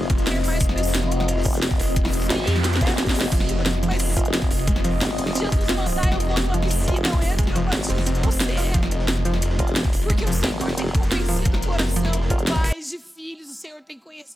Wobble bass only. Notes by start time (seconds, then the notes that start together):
1.45 F1
2.30 G#1
2.81 F1
2.98 F1
4.17 F1
5.01 G#1
5.18 F1
6.88 F1
7.73 G#1
9.59 F1
10.44 G#1
10.61 F1
12.30 F1